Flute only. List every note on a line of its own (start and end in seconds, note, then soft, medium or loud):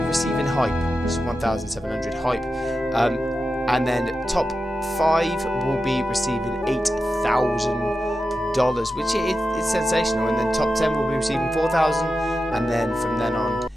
0.00 1.60 G#5 soft
1.82 2.14 E5 medium
2.13 2.24 F5 soft
2.22 2.66 G5 medium
2.65 3.03 E5 medium
3.04 3.11 E5 medium
3.33 3.44 F5 medium
3.43 3.86 G5 medium
3.84 4.16 A5 medium
4.14 4.25 G5 medium
4.24 4.55 A5 medium
4.54 4.66 G5 medium
4.64 4.96 A5 medium
4.95 5.35 G5 medium
5.34 5.42 B5 medium
5.42 5.74 A5 medium
5.73 5.83 G5 medium
5.83 6.42 B5 medium
6.62 6.69 G#5 medium
6.91 7.00 A5 medium
7.01 7.41 B5 medium
7.41 7.78 G#5 medium
7.79 8.11 G#5 medium
8.10 8.21 A5 medium
8.19 8.62 B5 medium
8.60 8.92 C6 medium
8.90 9.00 B5 medium
8.98 9.29 C6 medium
9.27 9.38 B5 medium
9.37 9.70 C6 medium
9.68 10.09 A5 medium
10.08 10.17 C6 medium
10.17 10.47 B5 medium
10.45 10.56 A5 medium
10.54 11.15 C6 medium
11.33 11.64 G#5 loud
11.63 11.74 A5 medium
11.72 12.12 B5 medium
12.13 12.51 G#5 medium
12.52 12.58 G#5 medium
12.80 12.85 A5 medium
12.90 13.30 B5 medium
13.31 13.68 B5 medium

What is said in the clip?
receiving hype, which is one thousand seven hundred hype, um, and then top five will be receiving eight thousand dollars, which is sensational. And then top ten will be receiving four thousand, and then from then on